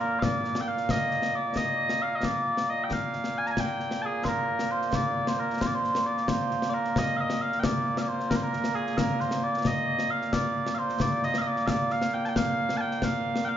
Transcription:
0.00 13.56 A#2 medium
0.00 13.56 A#3 medium
0.00 0.19 A#4 medium
0.19 0.61 D5 loud
0.19 0.23 F5 loud
0.19 concert bass drum medium
0.19 snare medium
0.45 snare soft
0.55 snare medium
0.61 0.68 G5 medium
0.68 0.91 F5 medium
0.77 snare soft
0.89 1.35 D#5 loud
0.89 concert bass drum medium
0.89 snare loud
1.11 snare soft
1.22 snare medium
1.35 1.57 D5 medium
1.56 2.02 D#5 loud
1.56 concert bass drum medium
1.56 snare medium
1.89 snare medium
2.02 2.15 F5 medium
2.15 2.25 D#5 medium
2.23 2.70 D5 medium
2.23 concert bass drum medium
2.23 snare medium
2.57 snare medium
2.70 2.84 D#5 medium
2.84 2.93 G5 medium
2.91 3.38 F5 loud
2.91 concert bass drum medium
2.91 snare medium
3.13 snare soft
3.24 snare medium
3.38 3.47 G#5 loud
3.46 3.51 A#5 medium
3.46 snare soft
3.51 3.60 G#5 medium
3.57 4.02 G5 loud
3.57 concert bass drum medium
3.57 snare medium
3.80 snare soft
3.91 snare medium
4.02 4.24 G#4 medium
4.02 4.06 A5 medium
4.24 4.71 A#4 loud
4.24 4.28 C5 loud
4.24 concert bass drum soft
4.24 snare medium
4.59 snare medium
4.71 4.95 C5 medium
4.82 snare soft
4.93 5.28 D5 loud
4.93 concert bass drum medium
4.93 snare loud
5.27 5.39 C5 medium
5.27 snare medium
5.39 5.61 A#4 medium
5.50 snare soft
5.61 5.67 C5 loud
5.61 concert bass drum medium
5.61 snare loud
5.67 5.75 D5 medium
5.75 6.06 C5 loud
5.84 snare soft
5.95 snare medium
6.06 6.28 D5 medium
6.17 snare soft
6.28 6.70 C5 medium
6.28 concert bass drum medium
6.28 snare loud
6.51 snare soft
6.62 snare medium
6.70 6.74 D5 medium
6.74 6.98 A#4 medium
6.85 snare soft
6.96 7.17 D#5 loud
6.96 concert bass drum medium
6.96 snare loud
7.17 7.41 D#5 medium
7.17 7.20 F5 medium
7.30 snare medium
7.41 7.60 F5 medium
7.52 snare soft
7.60 7.98 D5 medium
7.60 7.64 G5 medium
7.60 concert bass drum medium
7.60 snare loud
7.97 8.02 F5 medium
7.97 snare medium
8.02 8.08 D5 medium
8.08 8.30 C5 medium
8.20 snare soft
8.30 8.36 A#4 loud
8.30 concert bass drum medium
8.30 snare loud
8.36 8.43 C5 medium
8.43 8.75 A#4 medium
8.53 snare soft
8.64 snare medium
8.75 8.97 G#4 medium
8.87 snare soft
8.97 9.20 A#4 medium
8.97 concert bass drum medium
8.97 snare loud
9.20 9.43 C5 loud
9.20 snare soft
9.31 snare medium
9.43 9.67 D5 medium
9.54 snare soft
9.65 10.11 D#5 loud
9.65 concert bass drum medium
9.65 snare medium
9.99 snare medium
10.11 10.33 F5 medium
10.22 snare soft
10.33 10.75 D5 medium
10.33 concert bass drum medium
10.33 snare loud
10.66 snare medium
10.75 11.01 C5 loud
10.75 10.78 F5 loud
10.89 snare soft
11.00 11.24 D5 loud
11.00 concert bass drum medium
11.00 snare loud
11.23 11.38 D#5 loud
11.23 snare soft
11.34 snare medium
11.38 11.47 D#5 medium
11.38 11.41 F5 medium
11.47 11.66 D5 loud
11.56 snare soft
11.66 11.92 D5 loud
11.66 11.70 F5 loud
11.66 concert bass drum medium
11.66 snare loud
11.90 12.14 F5 loud
11.90 snare soft
12.02 snare medium
12.14 12.25 G5 medium
12.25 12.29 A5 medium
12.25 snare soft
12.29 12.37 G5 medium
12.36 12.77 F5 loud
12.36 concert bass drum medium
12.36 snare loud
12.69 snare medium
12.77 13.04 G5 loud
12.77 12.81 A5 loud
12.91 snare soft
13.02 13.45 F5 loud
13.02 concert bass drum medium
13.02 snare loud
13.36 snare medium
13.45 13.56 F5 loud
13.45 13.49 G5 loud

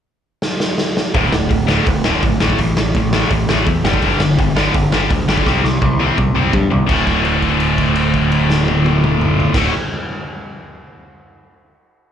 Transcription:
0.42 snare medium
0.60 snare medium
0.78 snare medium
0.97 snare medium
1.14 1.29 D1 medium
1.14 1.31 D2 medium
1.14 1.32 A2 medium
1.14 1.32 D3 loud
1.14 kick loud
1.14 open hi-hat medium
1.32 1.47 D1 medium
1.32 1.48 D2 medium
1.32 1.49 A2 medium
1.32 snare loud
1.49 1.79 D1 medium
1.49 1.66 D2 medium
1.49 1.66 A2 medium
1.49 kick loud
1.49 open hi-hat medium
1.67 1.84 D2 medium
1.67 1.85 A2 medium
1.67 1.86 D3 medium
1.67 snare loud
1.85 2.01 D1 medium
1.85 2.02 D2 medium
1.85 2.03 A2 medium
1.85 kick loud
1.85 open hi-hat medium
2.04 2.19 D1 medium
2.04 2.21 D2 medium
2.04 2.22 A2 medium
2.04 2.23 D3 medium
2.04 snare loud
2.23 2.37 G#1 medium
2.23 2.39 D2 medium
2.23 2.39 A2 medium
2.23 kick loud
2.23 open hi-hat medium
2.40 2.55 A1 medium
2.40 2.58 A2 medium
2.40 2.58 E3 medium
2.40 2.58 A3 medium
2.40 snare loud
2.50 kick medium
2.58 2.73 A1 medium
2.58 2.76 A2 medium
2.58 2.76 E3 medium
2.58 kick medium
2.58 open hi-hat medium
2.77 2.91 A1 medium
2.77 2.94 A2 medium
2.77 2.94 E3 medium
2.77 snare loud
2.95 3.23 A1 medium
2.95 3.12 A2 medium
2.95 3.12 E3 medium
2.95 kick loud
2.95 open hi-hat medium
3.13 3.30 A2 medium
3.13 3.31 E3 medium
3.13 3.31 A3 medium
3.13 snare loud
3.30 3.45 A1 medium
3.30 3.48 A2 medium
3.30 3.48 E3 medium
3.30 kick loud
3.30 open hi-hat medium
3.49 3.63 A1 medium
3.49 3.66 A2 medium
3.49 3.66 E3 medium
3.49 3.67 A3 medium
3.49 snare loud
3.67 3.81 E2 medium
3.67 3.84 A2 medium
3.67 3.84 E3 medium
3.67 kick loud
3.67 open hi-hat medium
3.84 3.98 G1 medium
3.84 4.02 G2 medium
3.84 4.02 D3 medium
3.84 4.02 G3 medium
3.84 snare loud
3.94 kick medium
4.02 4.17 G1 medium
4.02 4.20 G2 medium
4.02 4.20 D3 medium
4.02 4.21 G3 loud
4.02 kick medium
4.02 open hi-hat medium
4.20 4.34 G1 medium
4.20 4.37 G2 medium
4.20 4.37 D3 medium
4.20 snare loud
4.38 4.67 G1 medium
4.38 4.55 G2 medium
4.38 4.55 D3 medium
4.38 kick loud
4.38 open hi-hat medium
4.56 4.73 G2 medium
4.56 4.73 D3 medium
4.56 4.74 G3 loud
4.56 snare loud
4.74 4.88 G1 medium
4.74 4.90 G2 medium
4.74 4.91 D3 medium
4.74 kick loud
4.74 open hi-hat medium
4.92 5.07 G1 medium
4.92 5.10 G2 medium
4.92 5.10 D3 medium
4.92 5.10 G3 medium
4.92 snare loud
5.10 5.24 D2 medium
5.10 5.27 G2 medium
5.10 5.27 D3 medium
5.10 kick loud
5.10 open hi-hat medium
5.28 5.42 G1 medium
5.28 5.45 G2 medium
5.28 5.45 D3 medium
5.28 5.46 G3 medium
5.28 snare loud
5.37 kick medium
5.46 5.60 C2 medium
5.46 5.63 C3 medium
5.46 5.64 G3 loud
5.46 5.64 C4 medium
5.46 kick medium
5.46 snare medium
5.64 5.78 C2 medium
5.64 5.80 C3 medium
5.64 5.81 G3 medium
5.64 snare medium
5.82 6.10 C2 medium
5.82 5.98 C3 medium
5.82 5.98 G3 medium
5.82 kick loud
5.82 high tom medium
5.99 6.16 C3 medium
5.99 6.17 G3 medium
5.99 6.17 C4 medium
5.99 high tom medium
6.18 6.32 C2 medium
6.18 6.34 C3 medium
6.18 6.34 G3 medium
6.18 kick loud
6.18 mid tom medium
6.35 6.49 C2 medium
6.35 6.51 C3 medium
6.35 6.51 G3 medium
6.35 6.53 C4 medium
6.35 mid tom medium
6.53 6.67 G2 medium
6.53 6.69 C3 medium
6.53 6.69 G3 medium
6.53 kick loud
6.53 floor tom medium
6.70 6.85 C2 medium
6.70 6.86 C3 medium
6.70 6.87 G3 medium
6.70 floor tom medium
6.86 9.46 D1 medium
6.86 9.53 D2 medium
6.86 9.54 A2 loud
6.86 9.55 D3 loud
6.86 9.56 A3 loud
6.86 9.57 F#4 loud
6.86 kick loud
6.86 crash medium
7.07 kick medium
7.07 crash soft
7.25 crash soft
7.42 kick medium
7.42 crash soft
7.60 crash soft
7.78 kick medium
7.78 crash soft
7.96 crash soft
8.14 kick medium
8.14 crash soft
8.32 crash medium
8.50 snare medium
8.68 high tom medium
8.86 high tom medium
9.04 mid tom loud
9.21 mid tom loud
9.40 floor tom medium
9.53 9.70 D1 medium
9.53 9.70 D2 medium
9.53 9.71 A2 loud
9.53 9.71 D3 loud
9.53 9.72 A3 medium
9.53 kick loud
9.53 snare medium
9.53 crash loud
9.57 9.72 F#4 loud

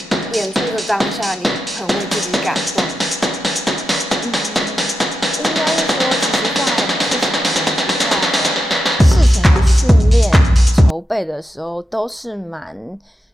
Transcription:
0.00 closed hi-hat soft
0.11 kick loud
0.11 snare medium
0.11 closed hi-hat medium
0.22 closed hi-hat soft
0.34 open hi-hat loud
0.45 closed hi-hat soft
0.56 kick loud
0.56 snare medium
0.56 closed hi-hat medium
0.67 closed hi-hat soft
0.78 open hi-hat loud
0.89 closed hi-hat soft
1.00 kick loud
1.00 snare medium
1.00 closed hi-hat medium
1.11 closed hi-hat soft
1.23 open hi-hat loud
1.34 closed hi-hat soft
1.45 kick loud
1.45 snare medium
1.45 closed hi-hat medium
1.56 closed hi-hat soft
1.67 open hi-hat loud
1.78 closed hi-hat soft
1.89 kick loud
1.89 snare medium
1.89 closed hi-hat medium
1.89 shaker medium
2.00 closed hi-hat soft
2.00 shaker soft
2.11 snare medium
2.11 open hi-hat loud
2.23 closed hi-hat soft
2.23 shaker medium
2.34 kick loud
2.34 snare medium
2.34 closed hi-hat medium
2.34 shaker medium
2.45 closed hi-hat soft
2.45 shaker soft
2.56 snare medium
2.56 open hi-hat loud
2.67 closed hi-hat soft
2.67 shaker medium
2.78 kick loud
2.78 snare medium
2.78 closed hi-hat medium
2.78 shaker medium
2.89 closed hi-hat soft
2.89 shaker soft
3.00 snare medium
3.00 open hi-hat loud
3.11 closed hi-hat soft
3.11 shaker medium
3.22 kick loud
3.22 snare medium
3.22 closed hi-hat medium
3.22 shaker medium
3.34 closed hi-hat soft
3.34 shaker soft
3.45 snare medium
3.45 open hi-hat loud
3.56 closed hi-hat soft
3.56 shaker medium
3.67 kick loud
3.67 snare medium
3.67 closed hi-hat medium
3.67 shaker medium
3.78 closed hi-hat soft
3.78 shaker soft
3.89 snare medium
3.89 open hi-hat loud
4.00 closed hi-hat soft
4.00 shaker medium
4.11 kick loud
4.11 snare medium
4.11 closed hi-hat medium
4.11 shaker medium
4.22 closed hi-hat soft
4.22 shaker soft
4.34 snare medium
4.34 open hi-hat loud
4.45 closed hi-hat soft
4.45 shaker medium
4.56 kick loud
4.56 snare medium
4.56 closed hi-hat medium
4.56 shaker medium
4.67 closed hi-hat soft
4.67 shaker soft
4.78 snare medium
4.78 open hi-hat loud
4.89 closed hi-hat soft
4.89 shaker medium
5.00 kick loud
5.00 snare medium
5.00 closed hi-hat medium
5.00 shaker medium
5.11 closed hi-hat soft
5.11 shaker soft
5.22 snare medium
5.22 open hi-hat loud
5.34 closed hi-hat soft
5.34 shaker medium
5.45 kick loud
5.45 snare medium
5.45 closed hi-hat medium
5.45 shaker medium
5.56 snare medium
5.56 closed hi-hat soft
5.56 shaker soft
5.67 snare medium
5.67 open hi-hat loud
5.78 snare medium
5.78 closed hi-hat soft
5.78 shaker medium
5.89 kick loud
5.89 snare medium
5.89 closed hi-hat medium
5.89 shaker soft
6.00 snare medium
6.00 closed hi-hat soft
6.00 shaker soft
6.11 snare medium
6.11 open hi-hat loud
6.22 snare medium
6.22 closed hi-hat soft
6.22 shaker medium
6.34 kick loud
6.34 snare medium
6.34 closed hi-hat medium
6.34 shaker medium
6.45 snare medium
6.45 closed hi-hat soft
6.45 shaker soft
6.56 snare loud
6.56 open hi-hat loud
6.67 snare medium
6.67 closed hi-hat soft
6.67 shaker medium
6.78 kick loud
6.78 snare loud
6.78 closed hi-hat medium
6.78 shaker medium
6.89 snare medium
6.89 closed hi-hat soft
6.89 shaker soft
7.00 snare loud
7.00 open hi-hat loud
7.11 snare medium
7.11 closed hi-hat soft
7.11 shaker medium
7.22 kick loud
7.22 snare loud
7.22 closed hi-hat medium
7.22 shaker medium
7.34 snare medium
7.34 closed hi-hat soft
7.34 shaker soft
7.45 snare loud
7.45 open hi-hat loud
7.56 snare medium
7.56 closed hi-hat soft
7.56 shaker medium
7.67 kick loud
7.67 snare loud
7.67 closed hi-hat medium
7.67 shaker medium
7.78 snare medium
7.78 closed hi-hat soft
7.78 shaker soft
7.89 kick medium
7.89 snare loud
7.89 open hi-hat loud
8.00 snare medium
8.00 closed hi-hat soft
8.00 shaker medium
8.11 kick loud
8.11 snare loud
8.11 closed hi-hat medium
8.11 shaker medium
8.22 snare medium
8.22 closed hi-hat soft
8.22 shaker soft
8.34 snare loud
8.34 open hi-hat loud
8.45 snare loud
8.45 closed hi-hat soft
8.45 shaker medium
8.56 snare medium
8.71 snare medium
8.85 snare loud
9.00 kick loud
9.00 closed hi-hat medium
9.00 crash loud
9.00 shaker medium
9.11 cross-stick medium
9.11 closed hi-hat soft
9.11 shaker soft
9.22 open hi-hat loud
9.34 closed hi-hat soft
9.34 shaker medium
9.45 kick loud
9.45 clap loud
9.45 closed hi-hat medium
9.45 shaker soft
9.56 cross-stick medium
9.56 closed hi-hat soft
9.56 shaker soft
9.67 open hi-hat loud
9.78 closed hi-hat soft
9.78 shaker medium
9.89 kick loud
9.89 closed hi-hat medium
9.89 shaker medium
10.00 closed hi-hat soft
10.00 shaker soft
10.11 open hi-hat loud
10.23 closed hi-hat soft
10.23 shaker medium
10.34 kick loud
10.34 clap loud
10.34 closed hi-hat medium
10.34 shaker soft
10.45 closed hi-hat soft
10.45 shaker soft
10.56 open hi-hat loud
10.67 closed hi-hat soft
10.67 shaker medium
10.78 kick loud
10.78 closed hi-hat medium
10.78 shaker medium

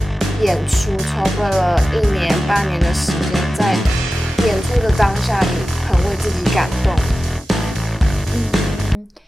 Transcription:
0.00 0.15 G1 medium
0.21 0.41 G1 medium
0.21 snare loud
0.21 closed hi-hat medium
0.47 0.67 G1 medium
0.47 closed hi-hat medium
0.73 0.93 G1 medium
0.73 kick loud
0.73 closed hi-hat loud
0.99 1.19 D2 medium
0.99 closed hi-hat medium
1.25 1.45 G1 loud
1.25 snare loud
1.25 closed hi-hat medium
1.51 1.72 G1 medium
1.51 closed hi-hat medium
1.77 1.98 D2 medium
1.77 kick loud
1.77 closed hi-hat medium
2.03 2.24 D2 medium
2.03 kick medium
2.03 closed hi-hat medium
2.29 2.49 D2 medium
2.29 snare loud
2.29 closed hi-hat medium
2.56 2.76 D2 medium
2.56 closed hi-hat medium
2.81 3.02 D2 medium
2.81 kick loud
2.81 snare medium
3.07 3.28 D2 medium
3.07 snare medium
3.21 snare medium
3.34 3.54 D2 loud
3.34 snare medium
3.60 3.80 A2 medium
3.60 snare medium
3.73 snare medium
3.85 4.05 E1 loud
3.85 kick loud
3.85 crash loud
4.11 4.30 E1 medium
4.11 open hi-hat medium
4.38 4.57 E1 medium
4.38 snare loud
4.38 open hi-hat medium
4.63 4.82 E1 medium
4.63 open hi-hat medium
4.76 kick medium
4.89 5.09 E1 loud
4.89 kick loud
4.89 open hi-hat medium
5.02 kick medium
5.15 5.34 B1 medium
5.15 open hi-hat medium
5.41 5.60 E1 loud
5.41 snare loud
5.41 open hi-hat medium
5.67 5.86 E1 medium
5.67 open hi-hat medium
5.93 6.12 E1 loud
5.93 kick loud
5.93 open hi-hat medium
6.19 6.38 E1 medium
6.19 open hi-hat medium
6.44 6.64 B1 loud
6.44 snare loud
6.44 open hi-hat medium
6.71 6.90 B1 medium
6.71 open hi-hat medium
6.85 kick medium
6.98 7.36 E1 loud
6.98 kick loud
6.98 open hi-hat loud
7.10 kick medium
7.23 open hi-hat medium
7.49 7.69 A1 loud
7.49 snare loud
7.49 open hi-hat medium
7.75 7.94 A1 loud
7.75 open hi-hat medium
8.01 8.20 G1 loud
8.01 kick loud
8.01 open hi-hat medium
8.27 8.46 G1 medium
8.27 open hi-hat medium
8.53 8.72 G1 loud
8.53 snare loud
8.53 open hi-hat medium
8.78 8.95 G1 medium
8.78 open hi-hat medium

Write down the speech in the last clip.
演出，筹备了一年半年的时间，在演出的当下，你很为自己感动。嗯，